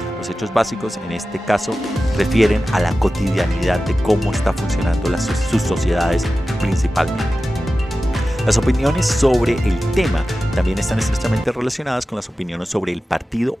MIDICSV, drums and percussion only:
0, 0, Header, 1, 2, 480
1, 0, Start_track
1, 0, Key_signature, 0, "minor"
1, 0, Tempo, 476190
1, 54, Time_signature, 4, 2, 24, 8
1, 11532, End_track
2, 0, Start_track
2, 0, Title_t, "Drums"
2, 1735, Note_on_c, 9, 38, 88
2, 1836, Note_off_c, 9, 38, 0
2, 1856, Note_on_c, 9, 38, 99
2, 1957, Note_off_c, 9, 38, 0
2, 1974, Note_on_c, 9, 42, 90
2, 1975, Note_on_c, 9, 36, 108
2, 1976, Note_off_c, 9, 42, 0
2, 1976, Note_on_c, 9, 42, 61
2, 1976, Note_on_c, 9, 49, 106
2, 2075, Note_off_c, 9, 36, 0
2, 2077, Note_off_c, 9, 42, 0
2, 2077, Note_off_c, 9, 49, 0
2, 2096, Note_on_c, 9, 42, 36
2, 2197, Note_off_c, 9, 42, 0
2, 2214, Note_on_c, 9, 42, 70
2, 2215, Note_on_c, 9, 46, 104
2, 2315, Note_off_c, 9, 42, 0
2, 2316, Note_off_c, 9, 46, 0
2, 2336, Note_on_c, 9, 42, 70
2, 2437, Note_off_c, 9, 42, 0
2, 2453, Note_on_c, 9, 38, 119
2, 2453, Note_on_c, 9, 42, 91
2, 2455, Note_on_c, 9, 36, 127
2, 2456, Note_off_c, 9, 42, 0
2, 2456, Note_on_c, 9, 39, 118
2, 2456, Note_on_c, 9, 42, 57
2, 2456, Note_on_c, 9, 75, 49
2, 2554, Note_off_c, 9, 38, 0
2, 2555, Note_off_c, 9, 36, 0
2, 2556, Note_off_c, 9, 39, 0
2, 2556, Note_off_c, 9, 42, 0
2, 2556, Note_off_c, 9, 75, 0
2, 2576, Note_on_c, 9, 42, 32
2, 2677, Note_off_c, 9, 42, 0
2, 2693, Note_on_c, 9, 42, 72
2, 2696, Note_on_c, 9, 39, 64
2, 2696, Note_on_c, 9, 45, 85
2, 2696, Note_on_c, 9, 46, 107
2, 2794, Note_off_c, 9, 42, 0
2, 2797, Note_off_c, 9, 39, 0
2, 2797, Note_off_c, 9, 45, 0
2, 2797, Note_off_c, 9, 46, 0
2, 2816, Note_on_c, 9, 42, 69
2, 2917, Note_off_c, 9, 42, 0
2, 2933, Note_on_c, 9, 42, 93
2, 2935, Note_off_c, 9, 42, 0
2, 2935, Note_on_c, 9, 36, 113
2, 2935, Note_on_c, 9, 42, 61
2, 3035, Note_off_c, 9, 36, 0
2, 3036, Note_off_c, 9, 42, 0
2, 3055, Note_on_c, 9, 42, 33
2, 3055, Note_on_c, 9, 75, 50
2, 3156, Note_off_c, 9, 42, 0
2, 3156, Note_off_c, 9, 75, 0
2, 3173, Note_on_c, 9, 42, 69
2, 3175, Note_on_c, 9, 46, 103
2, 3274, Note_off_c, 9, 42, 0
2, 3275, Note_off_c, 9, 46, 0
2, 3295, Note_on_c, 9, 42, 72
2, 3396, Note_off_c, 9, 42, 0
2, 3413, Note_on_c, 9, 38, 116
2, 3413, Note_on_c, 9, 46, 78
2, 3415, Note_on_c, 9, 36, 119
2, 3415, Note_on_c, 9, 39, 124
2, 3415, Note_on_c, 9, 42, 62
2, 3514, Note_off_c, 9, 38, 0
2, 3514, Note_off_c, 9, 46, 0
2, 3515, Note_off_c, 9, 36, 0
2, 3516, Note_off_c, 9, 39, 0
2, 3516, Note_off_c, 9, 42, 0
2, 3535, Note_on_c, 9, 42, 34
2, 3636, Note_off_c, 9, 42, 0
2, 3654, Note_on_c, 9, 42, 71
2, 3655, Note_on_c, 9, 45, 80
2, 3655, Note_on_c, 9, 46, 102
2, 3655, Note_on_c, 9, 75, 51
2, 3755, Note_off_c, 9, 42, 0
2, 3756, Note_off_c, 9, 45, 0
2, 3756, Note_off_c, 9, 46, 0
2, 3756, Note_off_c, 9, 75, 0
2, 3774, Note_on_c, 9, 42, 46
2, 3775, Note_off_c, 9, 42, 0
2, 3775, Note_on_c, 9, 42, 65
2, 3876, Note_off_c, 9, 42, 0
2, 3893, Note_on_c, 9, 42, 88
2, 3895, Note_off_c, 9, 42, 0
2, 3895, Note_on_c, 9, 36, 116
2, 3895, Note_on_c, 9, 42, 63
2, 3995, Note_off_c, 9, 36, 0
2, 3996, Note_off_c, 9, 42, 0
2, 4015, Note_on_c, 9, 42, 35
2, 4116, Note_off_c, 9, 42, 0
2, 4133, Note_on_c, 9, 42, 69
2, 4134, Note_on_c, 9, 46, 113
2, 4234, Note_off_c, 9, 42, 0
2, 4235, Note_off_c, 9, 46, 0
2, 4254, Note_on_c, 9, 38, 38
2, 4255, Note_on_c, 9, 42, 68
2, 4255, Note_on_c, 9, 75, 53
2, 4354, Note_off_c, 9, 38, 0
2, 4355, Note_off_c, 9, 42, 0
2, 4355, Note_off_c, 9, 75, 0
2, 4373, Note_on_c, 9, 38, 120
2, 4373, Note_on_c, 9, 42, 92
2, 4374, Note_off_c, 9, 42, 0
2, 4374, Note_on_c, 9, 39, 127
2, 4374, Note_on_c, 9, 42, 52
2, 4375, Note_on_c, 9, 36, 126
2, 4474, Note_off_c, 9, 38, 0
2, 4475, Note_off_c, 9, 39, 0
2, 4475, Note_off_c, 9, 42, 0
2, 4476, Note_off_c, 9, 36, 0
2, 4495, Note_on_c, 9, 42, 33
2, 4596, Note_off_c, 9, 42, 0
2, 4614, Note_on_c, 9, 42, 68
2, 4615, Note_on_c, 9, 45, 81
2, 4615, Note_on_c, 9, 46, 113
2, 4714, Note_off_c, 9, 42, 0
2, 4716, Note_off_c, 9, 45, 0
2, 4716, Note_off_c, 9, 46, 0
2, 4736, Note_on_c, 9, 42, 67
2, 4836, Note_off_c, 9, 42, 0
2, 4853, Note_on_c, 9, 42, 95
2, 4855, Note_off_c, 9, 42, 0
2, 4855, Note_on_c, 9, 36, 123
2, 4855, Note_on_c, 9, 42, 58
2, 4855, Note_on_c, 9, 75, 53
2, 4956, Note_off_c, 9, 36, 0
2, 4956, Note_off_c, 9, 42, 0
2, 4956, Note_off_c, 9, 75, 0
2, 4974, Note_on_c, 9, 42, 43
2, 4975, Note_on_c, 9, 46, 62
2, 5074, Note_off_c, 9, 42, 0
2, 5075, Note_off_c, 9, 46, 0
2, 5093, Note_on_c, 9, 42, 71
2, 5095, Note_on_c, 9, 45, 89
2, 5095, Note_on_c, 9, 46, 109
2, 5194, Note_off_c, 9, 42, 0
2, 5196, Note_off_c, 9, 45, 0
2, 5196, Note_off_c, 9, 46, 0
2, 5215, Note_on_c, 9, 42, 64
2, 5316, Note_off_c, 9, 42, 0
2, 5334, Note_on_c, 9, 38, 115
2, 5334, Note_on_c, 9, 42, 91
2, 5335, Note_off_c, 9, 42, 0
2, 5335, Note_on_c, 9, 36, 125
2, 5335, Note_on_c, 9, 39, 127
2, 5335, Note_on_c, 9, 42, 58
2, 5434, Note_off_c, 9, 38, 0
2, 5436, Note_off_c, 9, 36, 0
2, 5436, Note_off_c, 9, 39, 0
2, 5436, Note_off_c, 9, 42, 0
2, 5455, Note_on_c, 9, 42, 33
2, 5455, Note_on_c, 9, 75, 50
2, 5556, Note_off_c, 9, 42, 0
2, 5556, Note_off_c, 9, 75, 0
2, 5573, Note_on_c, 9, 42, 70
2, 5575, Note_on_c, 9, 45, 76
2, 5575, Note_on_c, 9, 46, 113
2, 5674, Note_off_c, 9, 42, 0
2, 5676, Note_off_c, 9, 45, 0
2, 5676, Note_off_c, 9, 46, 0
2, 5694, Note_on_c, 9, 42, 44
2, 5695, Note_off_c, 9, 42, 0
2, 5695, Note_on_c, 9, 42, 66
2, 5796, Note_off_c, 9, 42, 0
2, 5814, Note_on_c, 9, 42, 58
2, 5815, Note_on_c, 9, 36, 115
2, 5915, Note_off_c, 9, 42, 0
2, 5916, Note_off_c, 9, 36, 0
2, 5935, Note_on_c, 9, 42, 33
2, 6036, Note_off_c, 9, 42, 0
2, 6054, Note_on_c, 9, 42, 69
2, 6054, Note_on_c, 9, 46, 108
2, 6054, Note_on_c, 9, 75, 52
2, 6155, Note_off_c, 9, 42, 0
2, 6155, Note_off_c, 9, 46, 0
2, 6155, Note_off_c, 9, 75, 0
2, 6174, Note_on_c, 9, 42, 67
2, 6275, Note_off_c, 9, 42, 0
2, 6294, Note_on_c, 9, 39, 119
2, 6294, Note_on_c, 9, 42, 53
2, 6295, Note_off_c, 9, 42, 0
2, 6295, Note_on_c, 9, 36, 126
2, 6295, Note_on_c, 9, 38, 117
2, 6295, Note_on_c, 9, 42, 94
2, 6395, Note_off_c, 9, 39, 0
2, 6396, Note_off_c, 9, 36, 0
2, 6396, Note_off_c, 9, 38, 0
2, 6396, Note_off_c, 9, 42, 0
2, 6414, Note_on_c, 9, 42, 31
2, 6515, Note_off_c, 9, 42, 0
2, 6534, Note_on_c, 9, 39, 63
2, 6534, Note_on_c, 9, 45, 81
2, 6534, Note_on_c, 9, 46, 116
2, 6535, Note_on_c, 9, 42, 71
2, 6635, Note_off_c, 9, 39, 0
2, 6635, Note_off_c, 9, 45, 0
2, 6635, Note_off_c, 9, 46, 0
2, 6636, Note_off_c, 9, 42, 0
2, 6655, Note_on_c, 9, 42, 67
2, 6655, Note_on_c, 9, 75, 49
2, 6755, Note_off_c, 9, 42, 0
2, 6755, Note_off_c, 9, 75, 0
2, 6774, Note_on_c, 9, 42, 55
2, 6775, Note_off_c, 9, 42, 0
2, 6775, Note_on_c, 9, 36, 126
2, 6775, Note_on_c, 9, 42, 95
2, 6875, Note_off_c, 9, 36, 0
2, 6876, Note_off_c, 9, 42, 0
2, 6894, Note_on_c, 9, 42, 31
2, 6995, Note_off_c, 9, 42, 0
2, 7014, Note_on_c, 9, 46, 113
2, 7015, Note_on_c, 9, 42, 71
2, 7115, Note_off_c, 9, 42, 0
2, 7115, Note_off_c, 9, 46, 0
2, 7134, Note_on_c, 9, 42, 66
2, 7235, Note_off_c, 9, 42, 0
2, 7254, Note_on_c, 9, 39, 127
2, 7254, Note_on_c, 9, 42, 57
2, 7254, Note_on_c, 9, 75, 55
2, 7255, Note_on_c, 9, 36, 124
2, 7255, Note_on_c, 9, 38, 109
2, 7255, Note_on_c, 9, 46, 79
2, 7355, Note_off_c, 9, 36, 0
2, 7355, Note_off_c, 9, 38, 0
2, 7355, Note_off_c, 9, 39, 0
2, 7355, Note_off_c, 9, 42, 0
2, 7355, Note_off_c, 9, 46, 0
2, 7355, Note_off_c, 9, 75, 0
2, 7375, Note_on_c, 9, 42, 31
2, 7476, Note_off_c, 9, 42, 0
2, 7494, Note_on_c, 9, 42, 73
2, 7495, Note_on_c, 9, 45, 73
2, 7495, Note_on_c, 9, 46, 115
2, 7595, Note_off_c, 9, 42, 0
2, 7596, Note_off_c, 9, 45, 0
2, 7596, Note_off_c, 9, 46, 0
2, 7615, Note_on_c, 9, 42, 62
2, 7716, Note_off_c, 9, 42, 0
2, 7734, Note_on_c, 9, 42, 54
2, 7735, Note_on_c, 9, 36, 113
2, 7835, Note_off_c, 9, 36, 0
2, 7835, Note_off_c, 9, 42, 0
2, 7855, Note_on_c, 9, 42, 34
2, 7855, Note_on_c, 9, 75, 57
2, 7956, Note_off_c, 9, 42, 0
2, 7956, Note_off_c, 9, 75, 0
2, 7974, Note_on_c, 9, 42, 70
2, 7974, Note_on_c, 9, 46, 109
2, 8074, Note_off_c, 9, 46, 0
2, 8075, Note_off_c, 9, 42, 0
2, 8094, Note_on_c, 9, 42, 64
2, 8095, Note_on_c, 9, 38, 39
2, 8194, Note_off_c, 9, 42, 0
2, 8196, Note_off_c, 9, 38, 0
2, 8214, Note_on_c, 9, 38, 118
2, 8214, Note_on_c, 9, 39, 113
2, 8214, Note_on_c, 9, 42, 53
2, 8215, Note_on_c, 9, 36, 127
2, 8315, Note_off_c, 9, 36, 0
2, 8315, Note_off_c, 9, 38, 0
2, 8315, Note_off_c, 9, 39, 0
2, 8315, Note_off_c, 9, 42, 0
2, 8335, Note_on_c, 9, 42, 33
2, 8435, Note_off_c, 9, 42, 0
2, 8454, Note_on_c, 9, 42, 68
2, 8454, Note_on_c, 9, 45, 86
2, 8454, Note_on_c, 9, 46, 115
2, 8454, Note_on_c, 9, 75, 56
2, 8555, Note_off_c, 9, 42, 0
2, 8555, Note_off_c, 9, 45, 0
2, 8555, Note_off_c, 9, 46, 0
2, 8555, Note_off_c, 9, 75, 0
2, 8574, Note_on_c, 9, 42, 65
2, 8675, Note_off_c, 9, 42, 0
2, 8694, Note_on_c, 9, 42, 54
2, 8695, Note_on_c, 9, 36, 126
2, 8795, Note_off_c, 9, 42, 0
2, 8796, Note_off_c, 9, 36, 0
2, 8814, Note_on_c, 9, 46, 60
2, 8815, Note_on_c, 9, 42, 46
2, 8915, Note_off_c, 9, 46, 0
2, 8916, Note_off_c, 9, 42, 0
2, 8934, Note_on_c, 9, 45, 89
2, 8934, Note_on_c, 9, 46, 109
2, 8935, Note_on_c, 9, 42, 71
2, 9035, Note_off_c, 9, 42, 0
2, 9035, Note_off_c, 9, 45, 0
2, 9035, Note_off_c, 9, 46, 0
2, 9054, Note_on_c, 9, 42, 66
2, 9054, Note_on_c, 9, 75, 51
2, 9155, Note_off_c, 9, 42, 0
2, 9155, Note_off_c, 9, 75, 0
2, 9174, Note_on_c, 9, 38, 113
2, 9174, Note_on_c, 9, 39, 121
2, 9174, Note_on_c, 9, 42, 91
2, 9175, Note_on_c, 9, 36, 127
2, 9275, Note_off_c, 9, 38, 0
2, 9275, Note_off_c, 9, 39, 0
2, 9275, Note_off_c, 9, 42, 0
2, 9276, Note_off_c, 9, 36, 0
2, 9294, Note_on_c, 9, 42, 30
2, 9395, Note_off_c, 9, 42, 0
2, 9414, Note_on_c, 9, 42, 71
2, 9414, Note_on_c, 9, 45, 80
2, 9414, Note_on_c, 9, 46, 110
2, 9515, Note_off_c, 9, 42, 0
2, 9515, Note_off_c, 9, 45, 0
2, 9515, Note_off_c, 9, 46, 0
2, 9534, Note_on_c, 9, 42, 63
2, 9635, Note_off_c, 9, 42, 0
2, 9654, Note_on_c, 9, 42, 90
2, 9655, Note_on_c, 9, 36, 121
2, 9755, Note_off_c, 9, 36, 0
2, 9755, Note_off_c, 9, 42, 0
2, 9774, Note_on_c, 9, 42, 32
2, 9875, Note_off_c, 9, 42, 0
2, 9894, Note_on_c, 9, 42, 72
2, 9894, Note_on_c, 9, 46, 111
2, 9995, Note_off_c, 9, 42, 0
2, 9995, Note_off_c, 9, 46, 0
2, 10014, Note_on_c, 9, 42, 66
2, 10114, Note_off_c, 9, 42, 0
2, 10134, Note_on_c, 9, 38, 122
2, 10134, Note_on_c, 9, 39, 116
2, 10134, Note_on_c, 9, 42, 93
2, 10134, Note_on_c, 9, 75, 52
2, 10135, Note_on_c, 9, 36, 120
2, 10234, Note_off_c, 9, 39, 0
2, 10234, Note_off_c, 9, 75, 0
2, 10235, Note_off_c, 9, 38, 0
2, 10235, Note_off_c, 9, 42, 0
2, 10236, Note_off_c, 9, 36, 0
2, 10254, Note_on_c, 9, 42, 31
2, 10355, Note_off_c, 9, 42, 0
2, 10374, Note_on_c, 9, 39, 64
2, 10374, Note_on_c, 9, 42, 70
2, 10374, Note_on_c, 9, 45, 83
2, 10374, Note_on_c, 9, 46, 113
2, 10475, Note_off_c, 9, 39, 0
2, 10475, Note_off_c, 9, 42, 0
2, 10475, Note_off_c, 9, 45, 0
2, 10475, Note_off_c, 9, 46, 0
2, 10494, Note_on_c, 9, 42, 65
2, 10595, Note_off_c, 9, 42, 0
2, 10614, Note_on_c, 9, 42, 92
2, 10615, Note_on_c, 9, 36, 117
2, 10715, Note_off_c, 9, 36, 0
2, 10715, Note_off_c, 9, 42, 0
2, 10735, Note_on_c, 9, 42, 32
2, 10735, Note_on_c, 9, 75, 55
2, 10836, Note_off_c, 9, 42, 0
2, 10836, Note_off_c, 9, 75, 0
2, 10854, Note_on_c, 9, 42, 73
2, 10855, Note_on_c, 9, 46, 105
2, 10955, Note_off_c, 9, 42, 0
2, 10955, Note_off_c, 9, 46, 0
2, 10975, Note_on_c, 9, 42, 61
2, 11076, Note_off_c, 9, 42, 0
2, 11094, Note_on_c, 9, 39, 119
2, 11094, Note_on_c, 9, 42, 56
2, 11095, Note_on_c, 9, 36, 121
2, 11095, Note_on_c, 9, 38, 119
2, 11095, Note_on_c, 9, 46, 82
2, 11195, Note_off_c, 9, 36, 0
2, 11195, Note_off_c, 9, 38, 0
2, 11195, Note_off_c, 9, 39, 0
2, 11195, Note_off_c, 9, 42, 0
2, 11195, Note_off_c, 9, 46, 0
2, 11215, Note_on_c, 9, 42, 32
2, 11316, Note_off_c, 9, 42, 0
2, 11334, Note_on_c, 9, 42, 71
2, 11335, Note_on_c, 9, 45, 80
2, 11335, Note_on_c, 9, 46, 108
2, 11335, Note_on_c, 9, 75, 55
2, 11435, Note_off_c, 9, 42, 0
2, 11435, Note_off_c, 9, 45, 0
2, 11435, Note_off_c, 9, 46, 0
2, 11435, Note_off_c, 9, 75, 0
2, 11454, Note_on_c, 9, 42, 64
2, 11455, Note_off_c, 9, 42, 0
2, 11455, Note_on_c, 9, 42, 46
2, 11532, Note_off_c, 9, 42, 0
2, 11532, End_track
0, 0, End_of_file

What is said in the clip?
Los hechos básicos en este caso refieren a la cotidianidad de cómo está funcionando las, sus sociedades principalmente. Las opiniones sobre el tema también están estrechamente relacionadas con las opiniones sobre el partido